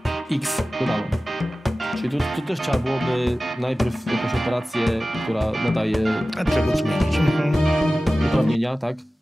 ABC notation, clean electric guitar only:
X:1
M:4/4
L:1/16
Q:1/4=112
K:Eb
V:1 name="Clean electric guitar"
[EGce] z2 [EGce] z [EGce] [EGce] z2 [EGce] z3 [EGcf] z2 | [CF=Ae] z2 [CFAe] z [CFAe] [CFAe] z2 [CFAe] z4 [CFAe] [CFAe] | [CFAd] z2 [CFAd] z [CFAd] [CFAd] z2 [CFAd] z3 [CFAf] z2 | [B,FGd] z2 [B,FGd] z [B,FGd] [B,FGd] z2 [B,FGd] z3 [B,FGe] z2 |]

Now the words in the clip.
X dodaną. Czyli tu, tu też trzeba byłoby najpierw jakąś operację, która nadaje. Atrybut zmienić. Mhm. Uprawnienia, tak?